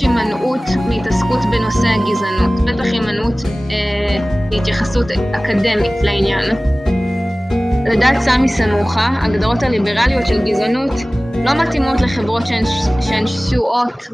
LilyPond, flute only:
\new Staff \with { instrumentName = "Flute" } { \time 4/4 \key des \major \tempo 4 = 141 bes''8 aes''8~ \tuplet 3/2 { aes''8 ges''8 aes''8~ } aes''8 bes''4 c'''8~ | c'''2. r4 | r4. ees''4 des''4. | ees''4. f''4 ees''4. |
f''4. ges''4 f''4. | aes''4. r4. d''8 f''8 | ees''8 ges''8 r4 des''8 f''8 ees''8 ges''8 | r4 ges''8 a''8 ges''8 a''8 r4 | }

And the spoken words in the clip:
הימנעות מהתעסקות בנושא הגזענות, בטח הימנעות אה, מהתייחסות אקדמית לעניין. לדעת סמי סמוכה, הגדרות הליברליות של גזענות לא מתאימות לחברות שהן, שהן שסועות